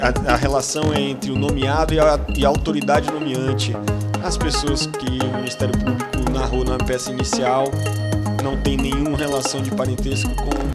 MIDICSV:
0, 0, Header, 1, 5, 480
1, 0, Start_track
1, 0, Key_signature, 5, "minor"
1, 0, Tempo, 530973
1, 384, Time_signature, 4, 2, 24, 8
1, 9697, End_track
2, 0, Start_track
2, 0, Title_t, "Synth texture"
2, 0, Program_c, 0, 99
2, 2304, Note_on_c, 0, 75, 83
2, 9697, Note_off_c, 0, 75, 0
2, 9697, End_track
3, 0, Start_track
3, 0, Title_t, "Synth arpeggio sound"
3, 0, Program_c, 1, 84
3, 25, Note_on_c, 1, 58, 101
3, 122, Note_off_c, 1, 58, 0
3, 144, Note_on_c, 1, 68, 99
3, 203, Note_off_c, 1, 68, 0
3, 265, Note_on_c, 1, 63, 74
3, 362, Note_off_c, 1, 63, 0
3, 385, Note_on_c, 1, 51, 82
3, 482, Note_off_c, 1, 51, 0
3, 505, Note_on_c, 1, 68, 74
3, 563, Note_off_c, 1, 68, 0
3, 745, Note_on_c, 1, 44, 105
3, 859, Note_off_c, 1, 44, 0
3, 865, Note_on_c, 1, 56, 105
3, 923, Note_off_c, 1, 56, 0
3, 1105, Note_on_c, 1, 56, 76
3, 1163, Note_off_c, 1, 56, 0
3, 1225, Note_on_c, 1, 56, 76
3, 1322, Note_off_c, 1, 56, 0
3, 1345, Note_on_c, 1, 59, 94
3, 1442, Note_off_c, 1, 59, 0
3, 1465, Note_on_c, 1, 68, 101
3, 1523, Note_off_c, 1, 68, 0
3, 1584, Note_on_c, 1, 63, 74
3, 1682, Note_off_c, 1, 63, 0
3, 1705, Note_on_c, 1, 51, 74
3, 1802, Note_off_c, 1, 51, 0
3, 1825, Note_on_c, 1, 68, 83
3, 1883, Note_off_c, 1, 68, 0
3, 2064, Note_on_c, 1, 44, 97
3, 2179, Note_off_c, 1, 44, 0
3, 2185, Note_on_c, 1, 56, 98
3, 2243, Note_off_c, 1, 56, 0
3, 2425, Note_on_c, 1, 56, 74
3, 2483, Note_off_c, 1, 56, 0
3, 2545, Note_on_c, 1, 56, 74
3, 2642, Note_off_c, 1, 56, 0
3, 2665, Note_on_c, 1, 59, 103
3, 2762, Note_off_c, 1, 59, 0
3, 2785, Note_on_c, 1, 68, 99
3, 2843, Note_off_c, 1, 68, 0
3, 2905, Note_on_c, 1, 63, 78
3, 3002, Note_off_c, 1, 63, 0
3, 3025, Note_on_c, 1, 51, 77
3, 3122, Note_off_c, 1, 51, 0
3, 3144, Note_on_c, 1, 68, 76
3, 3203, Note_off_c, 1, 68, 0
3, 3385, Note_on_c, 1, 44, 101
3, 3499, Note_off_c, 1, 44, 0
3, 3505, Note_on_c, 1, 56, 100
3, 3563, Note_off_c, 1, 56, 0
3, 3744, Note_on_c, 1, 56, 80
3, 3803, Note_off_c, 1, 56, 0
3, 3865, Note_on_c, 1, 56, 76
3, 3962, Note_off_c, 1, 56, 0
3, 3985, Note_on_c, 1, 59, 99
3, 4082, Note_off_c, 1, 59, 0
3, 4105, Note_on_c, 1, 68, 97
3, 4163, Note_off_c, 1, 68, 0
3, 4225, Note_on_c, 1, 63, 82
3, 4322, Note_off_c, 1, 63, 0
3, 4345, Note_on_c, 1, 51, 73
3, 4442, Note_off_c, 1, 51, 0
3, 4465, Note_on_c, 1, 68, 73
3, 4523, Note_off_c, 1, 68, 0
3, 4705, Note_on_c, 1, 44, 106
3, 4819, Note_off_c, 1, 44, 0
3, 4825, Note_on_c, 1, 56, 103
3, 4883, Note_off_c, 1, 56, 0
3, 5065, Note_on_c, 1, 56, 78
3, 5123, Note_off_c, 1, 56, 0
3, 5185, Note_on_c, 1, 56, 81
3, 5282, Note_off_c, 1, 56, 0
3, 5305, Note_on_c, 1, 59, 104
3, 5402, Note_off_c, 1, 59, 0
3, 5425, Note_on_c, 1, 68, 104
3, 5483, Note_off_c, 1, 68, 0
3, 5545, Note_on_c, 1, 63, 76
3, 5642, Note_off_c, 1, 63, 0
3, 5665, Note_on_c, 1, 51, 83
3, 5762, Note_off_c, 1, 51, 0
3, 5785, Note_on_c, 1, 68, 77
3, 5843, Note_off_c, 1, 68, 0
3, 6025, Note_on_c, 1, 44, 101
3, 6139, Note_off_c, 1, 44, 0
3, 6145, Note_on_c, 1, 56, 99
3, 6203, Note_off_c, 1, 56, 0
3, 6385, Note_on_c, 1, 56, 74
3, 6443, Note_off_c, 1, 56, 0
3, 6505, Note_on_c, 1, 56, 79
3, 6602, Note_off_c, 1, 56, 0
3, 6624, Note_on_c, 1, 58, 103
3, 6722, Note_off_c, 1, 58, 0
3, 6744, Note_on_c, 1, 68, 102
3, 6803, Note_off_c, 1, 68, 0
3, 6864, Note_on_c, 1, 63, 78
3, 6962, Note_off_c, 1, 63, 0
3, 6984, Note_on_c, 1, 51, 74
3, 7082, Note_off_c, 1, 51, 0
3, 7104, Note_on_c, 1, 68, 82
3, 7163, Note_off_c, 1, 68, 0
3, 7344, Note_on_c, 1, 44, 100
3, 7458, Note_off_c, 1, 44, 0
3, 7464, Note_on_c, 1, 56, 100
3, 7523, Note_off_c, 1, 56, 0
3, 7704, Note_on_c, 1, 56, 78
3, 7763, Note_off_c, 1, 56, 0
3, 7824, Note_on_c, 1, 56, 78
3, 7922, Note_off_c, 1, 56, 0
3, 7944, Note_on_c, 1, 58, 97
3, 8042, Note_off_c, 1, 58, 0
3, 8064, Note_on_c, 1, 68, 98
3, 8123, Note_off_c, 1, 68, 0
3, 8184, Note_on_c, 1, 63, 76
3, 8282, Note_off_c, 1, 63, 0
3, 8304, Note_on_c, 1, 51, 72
3, 8402, Note_off_c, 1, 51, 0
3, 8425, Note_on_c, 1, 68, 80
3, 8483, Note_off_c, 1, 68, 0
3, 8664, Note_on_c, 1, 44, 102
3, 8778, Note_off_c, 1, 44, 0
3, 8784, Note_on_c, 1, 56, 102
3, 8843, Note_off_c, 1, 56, 0
3, 9024, Note_on_c, 1, 56, 80
3, 9083, Note_off_c, 1, 56, 0
3, 9144, Note_on_c, 1, 56, 76
3, 9242, Note_off_c, 1, 56, 0
3, 9264, Note_on_c, 1, 59, 100
3, 9362, Note_off_c, 1, 59, 0
3, 9384, Note_on_c, 1, 68, 97
3, 9443, Note_off_c, 1, 68, 0
3, 9504, Note_on_c, 1, 63, 81
3, 9602, Note_off_c, 1, 63, 0
3, 9624, Note_on_c, 1, 51, 77
3, 9697, Note_off_c, 1, 51, 0
3, 9697, End_track
4, 0, Start_track
4, 0, Title_t, "Analog synth bass"
4, 0, Program_c, 2, 38
4, 24, Note_on_c, 2, 32, 84
4, 325, Note_off_c, 2, 32, 0
4, 385, Note_on_c, 2, 32, 96
4, 467, Note_off_c, 2, 32, 0
4, 1224, Note_on_c, 2, 44, 88
4, 1307, Note_off_c, 2, 44, 0
4, 1345, Note_on_c, 2, 30, 98
4, 1427, Note_off_c, 2, 30, 0
4, 1464, Note_on_c, 2, 44, 95
4, 1585, Note_on_c, 2, 30, 89
4, 1598, Note_off_c, 2, 44, 0
4, 1944, Note_on_c, 2, 37, 91
4, 1958, Note_off_c, 2, 30, 0
4, 2027, Note_off_c, 2, 37, 0
4, 2064, Note_on_c, 2, 35, 90
4, 2230, Note_off_c, 2, 35, 0
4, 2304, Note_on_c, 2, 32, 99
4, 2387, Note_off_c, 2, 32, 0
4, 3145, Note_on_c, 2, 44, 86
4, 3805, Note_off_c, 2, 44, 0
4, 3864, Note_on_c, 2, 32, 84
4, 4165, Note_off_c, 2, 32, 0
4, 4224, Note_on_c, 2, 32, 98
4, 4307, Note_off_c, 2, 32, 0
4, 5065, Note_on_c, 2, 44, 89
4, 5147, Note_off_c, 2, 44, 0
4, 5185, Note_on_c, 2, 30, 97
4, 5267, Note_off_c, 2, 30, 0
4, 5304, Note_on_c, 2, 44, 91
4, 5387, Note_off_c, 2, 44, 0
4, 5545, Note_on_c, 2, 32, 94
4, 6085, Note_off_c, 2, 32, 0
4, 6144, Note_on_c, 2, 32, 97
4, 6227, Note_off_c, 2, 32, 0
4, 6984, Note_on_c, 2, 44, 88
4, 7645, Note_off_c, 2, 44, 0
4, 7704, Note_on_c, 2, 32, 85
4, 8005, Note_off_c, 2, 32, 0
4, 8065, Note_on_c, 2, 32, 99
4, 8147, Note_off_c, 2, 32, 0
4, 8904, Note_on_c, 2, 44, 88
4, 8987, Note_off_c, 2, 44, 0
4, 9024, Note_on_c, 2, 30, 98
4, 9107, Note_off_c, 2, 30, 0
4, 9144, Note_on_c, 2, 44, 95
4, 9264, Note_on_c, 2, 30, 91
4, 9278, Note_off_c, 2, 44, 0
4, 9624, Note_on_c, 2, 37, 91
4, 9638, Note_off_c, 2, 30, 0
4, 9697, Note_off_c, 2, 37, 0
4, 9697, End_track
5, 0, Start_track
5, 0, Title_t, "Drums"
5, 25, Note_on_c, 9, 75, 49
5, 115, Note_off_c, 9, 75, 0
5, 145, Note_on_c, 9, 36, 121
5, 145, Note_on_c, 9, 42, 78
5, 235, Note_off_c, 9, 36, 0
5, 235, Note_off_c, 9, 42, 0
5, 265, Note_on_c, 9, 42, 49
5, 265, Note_on_c, 9, 75, 73
5, 324, Note_off_c, 9, 42, 0
5, 324, Note_on_c, 9, 42, 41
5, 355, Note_off_c, 9, 75, 0
5, 385, Note_off_c, 9, 42, 0
5, 385, Note_on_c, 9, 36, 123
5, 385, Note_on_c, 9, 42, 34
5, 445, Note_off_c, 9, 42, 0
5, 445, Note_on_c, 9, 42, 28
5, 464, Note_off_c, 9, 42, 0
5, 464, Note_on_c, 9, 42, 46
5, 475, Note_off_c, 9, 36, 0
5, 545, Note_off_c, 9, 42, 0
5, 545, Note_on_c, 9, 42, 60
5, 625, Note_off_c, 9, 42, 0
5, 625, Note_on_c, 9, 42, 75
5, 685, Note_off_c, 9, 42, 0
5, 685, Note_on_c, 9, 42, 48
5, 685, Note_on_c, 9, 75, 48
5, 745, Note_on_c, 9, 36, 112
5, 765, Note_off_c, 9, 36, 0
5, 765, Note_on_c, 9, 36, 91
5, 775, Note_off_c, 9, 42, 0
5, 775, Note_off_c, 9, 75, 0
5, 785, Note_off_c, 9, 36, 0
5, 785, Note_on_c, 9, 36, 75
5, 805, Note_off_c, 9, 36, 0
5, 805, Note_on_c, 9, 36, 64
5, 825, Note_off_c, 9, 36, 0
5, 825, Note_on_c, 9, 36, 51
5, 845, Note_off_c, 9, 36, 0
5, 845, Note_on_c, 9, 36, 43
5, 865, Note_on_c, 9, 38, 119
5, 865, Note_on_c, 9, 42, 74
5, 865, Note_on_c, 9, 75, 70
5, 935, Note_off_c, 9, 36, 0
5, 955, Note_off_c, 9, 38, 0
5, 955, Note_off_c, 9, 42, 0
5, 955, Note_off_c, 9, 75, 0
5, 1105, Note_on_c, 9, 42, 75
5, 1195, Note_off_c, 9, 42, 0
5, 1225, Note_on_c, 9, 75, 45
5, 1255, Note_off_c, 9, 75, 0
5, 1255, Note_on_c, 9, 75, 38
5, 1285, Note_off_c, 9, 75, 0
5, 1285, Note_on_c, 9, 75, 31
5, 1315, Note_off_c, 9, 75, 0
5, 1315, Note_on_c, 9, 75, 25
5, 1345, Note_on_c, 9, 36, 118
5, 1345, Note_on_c, 9, 42, 78
5, 1405, Note_off_c, 9, 75, 0
5, 1405, Note_on_c, 9, 75, 14
5, 1435, Note_off_c, 9, 36, 0
5, 1435, Note_off_c, 9, 42, 0
5, 1435, Note_off_c, 9, 75, 0
5, 1435, Note_on_c, 9, 75, 11
5, 1465, Note_off_c, 9, 75, 0
5, 1465, Note_on_c, 9, 75, 72
5, 1555, Note_off_c, 9, 75, 0
5, 1704, Note_on_c, 9, 36, 84
5, 1705, Note_on_c, 9, 42, 73
5, 1795, Note_off_c, 9, 36, 0
5, 1795, Note_off_c, 9, 42, 0
5, 1825, Note_on_c, 9, 38, 121
5, 1825, Note_on_c, 9, 42, 78
5, 1825, Note_on_c, 9, 75, 50
5, 1915, Note_off_c, 9, 38, 0
5, 1915, Note_off_c, 9, 42, 0
5, 1915, Note_off_c, 9, 75, 0
5, 2065, Note_on_c, 9, 75, 33
5, 2095, Note_off_c, 9, 75, 0
5, 2095, Note_on_c, 9, 75, 42
5, 2125, Note_off_c, 9, 75, 0
5, 2125, Note_on_c, 9, 42, 74
5, 2125, Note_on_c, 9, 75, 51
5, 2155, Note_off_c, 9, 75, 0
5, 2155, Note_on_c, 9, 75, 59
5, 2184, Note_off_c, 9, 42, 0
5, 2184, Note_on_c, 9, 42, 51
5, 2245, Note_off_c, 9, 75, 0
5, 2275, Note_off_c, 9, 42, 0
5, 2304, Note_on_c, 9, 36, 112
5, 2304, Note_on_c, 9, 42, 74
5, 2304, Note_on_c, 9, 75, 49
5, 2395, Note_off_c, 9, 36, 0
5, 2395, Note_off_c, 9, 42, 0
5, 2395, Note_off_c, 9, 75, 0
5, 2544, Note_on_c, 9, 42, 72
5, 2544, Note_on_c, 9, 75, 73
5, 2635, Note_off_c, 9, 42, 0
5, 2635, Note_off_c, 9, 75, 0
5, 2665, Note_on_c, 9, 36, 117
5, 2665, Note_on_c, 9, 42, 51
5, 2755, Note_off_c, 9, 36, 0
5, 2755, Note_off_c, 9, 42, 0
5, 2785, Note_on_c, 9, 38, 114
5, 2785, Note_on_c, 9, 42, 71
5, 2875, Note_off_c, 9, 38, 0
5, 2875, Note_off_c, 9, 42, 0
5, 2905, Note_on_c, 9, 75, 52
5, 2995, Note_off_c, 9, 75, 0
5, 3025, Note_on_c, 9, 42, 74
5, 3115, Note_off_c, 9, 42, 0
5, 3264, Note_on_c, 9, 42, 73
5, 3355, Note_off_c, 9, 42, 0
5, 3505, Note_on_c, 9, 36, 115
5, 3505, Note_on_c, 9, 42, 76
5, 3505, Note_on_c, 9, 75, 49
5, 3595, Note_off_c, 9, 36, 0
5, 3595, Note_off_c, 9, 42, 0
5, 3595, Note_off_c, 9, 75, 0
5, 3625, Note_on_c, 9, 42, 50
5, 3715, Note_off_c, 9, 42, 0
5, 3745, Note_on_c, 9, 38, 115
5, 3745, Note_on_c, 9, 42, 73
5, 3745, Note_on_c, 9, 75, 73
5, 3835, Note_off_c, 9, 38, 0
5, 3835, Note_off_c, 9, 42, 0
5, 3835, Note_off_c, 9, 75, 0
5, 3985, Note_on_c, 9, 36, 111
5, 3985, Note_on_c, 9, 42, 73
5, 4075, Note_off_c, 9, 36, 0
5, 4075, Note_off_c, 9, 42, 0
5, 4105, Note_on_c, 9, 42, 49
5, 4105, Note_on_c, 9, 75, 50
5, 4195, Note_off_c, 9, 42, 0
5, 4195, Note_off_c, 9, 75, 0
5, 4224, Note_on_c, 9, 36, 110
5, 4225, Note_on_c, 9, 42, 76
5, 4315, Note_off_c, 9, 36, 0
5, 4315, Note_off_c, 9, 42, 0
5, 4345, Note_on_c, 9, 75, 78
5, 4435, Note_off_c, 9, 75, 0
5, 4465, Note_on_c, 9, 42, 71
5, 4555, Note_off_c, 9, 42, 0
5, 4584, Note_on_c, 9, 36, 114
5, 4585, Note_on_c, 9, 42, 48
5, 4675, Note_off_c, 9, 36, 0
5, 4675, Note_off_c, 9, 42, 0
5, 4705, Note_on_c, 9, 38, 108
5, 4705, Note_on_c, 9, 42, 73
5, 4705, Note_on_c, 9, 75, 50
5, 4795, Note_off_c, 9, 38, 0
5, 4795, Note_off_c, 9, 42, 0
5, 4795, Note_off_c, 9, 75, 0
5, 4945, Note_on_c, 9, 42, 75
5, 4945, Note_on_c, 9, 75, 78
5, 5035, Note_off_c, 9, 42, 0
5, 5035, Note_off_c, 9, 75, 0
5, 5065, Note_on_c, 9, 42, 49
5, 5155, Note_off_c, 9, 42, 0
5, 5185, Note_on_c, 9, 36, 109
5, 5185, Note_on_c, 9, 42, 75
5, 5275, Note_off_c, 9, 36, 0
5, 5275, Note_off_c, 9, 42, 0
5, 5305, Note_on_c, 9, 75, 51
5, 5395, Note_off_c, 9, 75, 0
5, 5424, Note_on_c, 9, 42, 75
5, 5515, Note_off_c, 9, 42, 0
5, 5544, Note_on_c, 9, 42, 46
5, 5544, Note_on_c, 9, 75, 78
5, 5545, Note_on_c, 9, 36, 80
5, 5584, Note_off_c, 9, 42, 0
5, 5584, Note_on_c, 9, 42, 38
5, 5625, Note_off_c, 9, 42, 0
5, 5625, Note_on_c, 9, 42, 31
5, 5635, Note_off_c, 9, 36, 0
5, 5635, Note_off_c, 9, 75, 0
5, 5665, Note_off_c, 9, 42, 0
5, 5665, Note_on_c, 9, 38, 112
5, 5665, Note_on_c, 9, 42, 73
5, 5745, Note_off_c, 9, 42, 0
5, 5745, Note_on_c, 9, 42, 18
5, 5755, Note_off_c, 9, 38, 0
5, 5835, Note_off_c, 9, 42, 0
5, 5905, Note_on_c, 9, 75, 52
5, 5995, Note_off_c, 9, 75, 0
5, 6025, Note_on_c, 9, 42, 48
5, 6115, Note_off_c, 9, 42, 0
5, 6144, Note_on_c, 9, 36, 113
5, 6145, Note_on_c, 9, 42, 35
5, 6145, Note_on_c, 9, 75, 79
5, 6205, Note_off_c, 9, 42, 0
5, 6205, Note_on_c, 9, 42, 44
5, 6235, Note_off_c, 9, 36, 0
5, 6235, Note_off_c, 9, 75, 0
5, 6265, Note_off_c, 9, 42, 0
5, 6265, Note_on_c, 9, 42, 55
5, 6324, Note_off_c, 9, 42, 0
5, 6324, Note_on_c, 9, 42, 62
5, 6385, Note_off_c, 9, 42, 0
5, 6385, Note_on_c, 9, 42, 74
5, 6475, Note_off_c, 9, 42, 0
5, 6504, Note_on_c, 9, 36, 111
5, 6505, Note_on_c, 9, 75, 53
5, 6595, Note_off_c, 9, 36, 0
5, 6595, Note_off_c, 9, 75, 0
5, 6624, Note_on_c, 9, 38, 108
5, 6715, Note_off_c, 9, 38, 0
5, 6745, Note_on_c, 9, 75, 82
5, 6835, Note_off_c, 9, 75, 0
5, 6925, Note_on_c, 9, 42, 78
5, 6984, Note_off_c, 9, 42, 0
5, 6984, Note_on_c, 9, 42, 23
5, 7014, Note_off_c, 9, 42, 0
5, 7014, Note_on_c, 9, 42, 26
5, 7045, Note_off_c, 9, 42, 0
5, 7045, Note_on_c, 9, 42, 29
5, 7075, Note_off_c, 9, 42, 0
5, 7075, Note_on_c, 9, 42, 32
5, 7104, Note_off_c, 9, 42, 0
5, 7104, Note_on_c, 9, 42, 76
5, 7104, Note_on_c, 9, 75, 54
5, 7134, Note_off_c, 9, 42, 0
5, 7134, Note_on_c, 9, 42, 38
5, 7164, Note_off_c, 9, 42, 0
5, 7164, Note_on_c, 9, 42, 42
5, 7194, Note_off_c, 9, 42, 0
5, 7194, Note_on_c, 9, 42, 45
5, 7195, Note_off_c, 9, 75, 0
5, 7285, Note_off_c, 9, 42, 0
5, 7344, Note_on_c, 9, 36, 108
5, 7344, Note_on_c, 9, 42, 76
5, 7435, Note_off_c, 9, 36, 0
5, 7435, Note_off_c, 9, 42, 0
5, 7464, Note_on_c, 9, 42, 50
5, 7555, Note_off_c, 9, 42, 0
5, 7584, Note_on_c, 9, 38, 111
5, 7584, Note_on_c, 9, 42, 77
5, 7675, Note_off_c, 9, 38, 0
5, 7675, Note_off_c, 9, 42, 0
5, 7824, Note_on_c, 9, 36, 109
5, 7824, Note_on_c, 9, 42, 75
5, 7915, Note_off_c, 9, 36, 0
5, 7915, Note_off_c, 9, 42, 0
5, 7945, Note_on_c, 9, 42, 48
5, 7945, Note_on_c, 9, 75, 78
5, 7965, Note_off_c, 9, 42, 0
5, 7965, Note_on_c, 9, 42, 38
5, 7985, Note_off_c, 9, 42, 0
5, 7985, Note_on_c, 9, 42, 33
5, 8005, Note_off_c, 9, 42, 0
5, 8005, Note_on_c, 9, 42, 26
5, 8024, Note_off_c, 9, 42, 0
5, 8024, Note_on_c, 9, 42, 22
5, 8035, Note_off_c, 9, 75, 0
5, 8044, Note_off_c, 9, 42, 0
5, 8044, Note_on_c, 9, 42, 17
5, 8064, Note_off_c, 9, 42, 0
5, 8064, Note_on_c, 9, 42, 80
5, 8155, Note_off_c, 9, 42, 0
5, 8185, Note_on_c, 9, 42, 37
5, 8275, Note_off_c, 9, 42, 0
5, 8305, Note_on_c, 9, 42, 35
5, 8305, Note_on_c, 9, 75, 54
5, 8345, Note_off_c, 9, 42, 0
5, 8345, Note_on_c, 9, 42, 42
5, 8385, Note_off_c, 9, 42, 0
5, 8385, Note_on_c, 9, 42, 48
5, 8395, Note_off_c, 9, 75, 0
5, 8425, Note_off_c, 9, 42, 0
5, 8425, Note_on_c, 9, 42, 55
5, 8465, Note_off_c, 9, 42, 0
5, 8465, Note_on_c, 9, 42, 63
5, 8505, Note_off_c, 9, 42, 0
5, 8505, Note_on_c, 9, 42, 69
5, 8545, Note_off_c, 9, 42, 0
5, 8545, Note_on_c, 9, 38, 113
5, 8545, Note_on_c, 9, 42, 78
5, 8545, Note_on_c, 9, 75, 82
5, 8635, Note_off_c, 9, 38, 0
5, 8635, Note_off_c, 9, 42, 0
5, 8635, Note_off_c, 9, 75, 0
5, 8665, Note_on_c, 9, 42, 36
5, 8725, Note_off_c, 9, 42, 0
5, 8725, Note_on_c, 9, 42, 82
5, 8785, Note_off_c, 9, 42, 0
5, 8785, Note_on_c, 9, 42, 23
5, 8845, Note_off_c, 9, 42, 0
5, 8845, Note_on_c, 9, 42, 19
5, 8905, Note_off_c, 9, 42, 0
5, 8905, Note_on_c, 9, 42, 54
5, 8995, Note_off_c, 9, 42, 0
5, 9025, Note_on_c, 9, 42, 80
5, 9115, Note_off_c, 9, 42, 0
5, 9145, Note_on_c, 9, 42, 34
5, 9145, Note_on_c, 9, 75, 37
5, 9165, Note_off_c, 9, 75, 0
5, 9165, Note_on_c, 9, 75, 43
5, 9185, Note_off_c, 9, 42, 0
5, 9185, Note_off_c, 9, 75, 0
5, 9185, Note_on_c, 9, 42, 29
5, 9185, Note_on_c, 9, 75, 51
5, 9205, Note_off_c, 9, 75, 0
5, 9205, Note_on_c, 9, 75, 57
5, 9225, Note_off_c, 9, 42, 0
5, 9225, Note_off_c, 9, 75, 0
5, 9225, Note_on_c, 9, 42, 24
5, 9225, Note_on_c, 9, 75, 66
5, 9245, Note_off_c, 9, 75, 0
5, 9245, Note_on_c, 9, 75, 72
5, 9265, Note_off_c, 9, 42, 0
5, 9265, Note_on_c, 9, 42, 81
5, 9305, Note_off_c, 9, 42, 0
5, 9305, Note_on_c, 9, 42, 16
5, 9335, Note_off_c, 9, 75, 0
5, 9345, Note_off_c, 9, 42, 0
5, 9345, Note_on_c, 9, 42, 13
5, 9385, Note_off_c, 9, 42, 0
5, 9385, Note_on_c, 9, 42, 53
5, 9476, Note_off_c, 9, 42, 0
5, 9505, Note_on_c, 9, 38, 105
5, 9505, Note_on_c, 9, 42, 81
5, 9505, Note_on_c, 9, 75, 56
5, 9545, Note_off_c, 9, 38, 0
5, 9545, Note_on_c, 9, 38, 87
5, 9585, Note_off_c, 9, 38, 0
5, 9585, Note_on_c, 9, 38, 74
5, 9596, Note_off_c, 9, 42, 0
5, 9596, Note_off_c, 9, 75, 0
5, 9625, Note_on_c, 9, 42, 16
5, 9665, Note_off_c, 9, 42, 0
5, 9665, Note_on_c, 9, 42, 20
5, 9675, Note_off_c, 9, 38, 0
5, 9697, Note_off_c, 9, 42, 0
5, 9697, End_track
0, 0, End_of_file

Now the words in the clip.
A, a relação é entre o nomeado e a, e a autoridade nomeante. As pessoas que o Ministério Público narrou na peça inicial não tem nenhuma relação de parentesco com o